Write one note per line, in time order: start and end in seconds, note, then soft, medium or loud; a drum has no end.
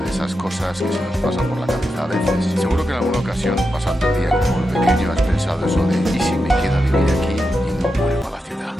0.00 0.80 C#4 soft
0.00 0.81 E4 soft
0.00 1.21 A#4 medium
0.08 1.35 F#2 medium
0.08 kick soft
0.08 ride medium
0.51 hi-hat pedal medium
0.51 ride medium
0.80 0.93 G#3 medium
0.80 0.94 A#3 medium
0.80 0.94 C#4 medium
0.80 0.95 E4 medium
0.80 ride soft
0.92 0.95 D5 medium
0.92 1.25 D#5 medium
0.92 ride medium
1.24 1.37 B2 medium
1.24 1.37 F#3 soft
1.24 1.38 A#3 soft
1.24 1.38 C#4 soft
1.24 1.38 F#4 medium
1.24 1.37 C#5 medium
1.38 1.81 B2 medium
1.38 2.10 C#4 medium
1.38 2.09 D#4 medium
1.38 1.45 A#4 medium
1.38 kick soft
1.38 ride soft
1.69 2.24 F#4 medium
1.69 2.24 A#4 medium
1.69 2.14 C#5 medium
1.69 snare soft
1.82 2.25 A#2 medium
1.82 kick soft
1.82 hi-hat pedal medium
1.82 ride medium
2.12 2.67 F#3 medium
2.12 2.67 A#3 medium
2.12 2.68 C#4 medium
2.12 2.68 D#4 medium
2.12 2.27 D#5 medium
2.12 ride soft
2.26 2.69 F#2 medium
2.26 2.34 C#5 medium
2.26 kick soft
2.26 hi-hat pedal medium
2.26 ride medium
2.56 3.55 G4 medium
2.56 3.61 B4 medium
2.56 ride soft
2.70 3.13 D#2 medium
2.70 kick soft
2.70 ride medium
3.00 3.12 G3 medium
3.00 3.13 A#3 medium
3.00 3.13 B3 medium
3.00 3.13 C#4 medium
3.00 snare soft
3.14 3.56 B1 medium
3.14 kick soft
3.14 hi-hat pedal soft
3.14 ride medium
3.43 3.56 G3 medium
3.43 3.56 A#3 medium
3.43 3.56 B3 medium
3.43 3.57 C#4 medium
3.43 ride soft
3.57 4.00 A#1 medium
3.57 3.88 G5 medium
3.57 kick soft
3.57 hi-hat pedal medium
3.57 ride medium
3.87 3.92 E5 medium
3.87 ride soft
4.01 4.44 G#1 medium
4.01 4.71 F#4 medium
4.01 4.31 B4 medium
4.01 4.08 D#5 loud
4.01 kick soft
4.01 ride medium
4.31 4.86 A#4 medium
4.31 4.86 B4 medium
4.31 4.72 F#5 medium
4.45 4.88 B1 medium
4.45 kick soft
4.45 hi-hat pedal medium
4.45 ride medium
4.75 5.30 F#3 medium
4.75 5.30 A#3 medium
4.75 5.30 B3 medium
4.75 5.31 D#4 medium
4.75 4.89 G#5 medium
4.87 5.31 D#2 medium
4.87 4.94 F#5 medium
4.87 kick soft
4.87 hi-hat pedal medium
4.87 ride medium
5.17 6.16 C5 medium
5.17 6.22 E5 medium
5.17 kick medium
5.17 ride medium
5.32 5.75 G#2 medium
5.62 6.18 D#3 medium
5.62 6.17 E3 medium
5.62 6.17 F#3 medium
5.62 6.18 C4 medium
5.76 6.18 F#2 medium
5.91 snare medium
6.06 snare medium
6.20 6.63 E2 medium
6.20 6.46 E3 medium
6.20 6.46 F#3 medium
6.20 6.47 C4 medium
6.20 6.47 D#4 medium
6.20 6.26 G#5 medium
6.20 snare medium
6.20 hi-hat pedal medium
6.50 6.94 B4 medium
6.50 7.05 D#5 medium
6.50 6.90 F#5 medium
6.50 kick medium
6.50 crash medium
6.64 7.06 C#2 medium
6.64 kick soft
6.92 7.48 F#3 medium
6.92 7.48 B3 medium
6.92 7.49 C#4 medium
6.92 7.48 E4 medium
6.92 7.48 G#4 medium
6.92 7.48 B4 medium
6.92 7.39 E5 medium
7.08 7.50 D#2 medium
7.08 kick soft
7.08 hi-hat pedal medium
7.08 ride medium
7.38 7.52 D#5 medium
7.38 snare soft
7.38 ride medium
7.51 7.94 B1 medium
7.51 7.83 B4 medium
7.51 kick soft
7.51 hi-hat pedal medium
7.81 7.96 C#5 medium
7.81 ride soft
7.95 8.22 A#1 medium
7.95 8.22 D5 medium
7.95 kick soft
7.95 ride medium
7.99 8.22 F4 medium
7.99 8.22 G#4 medium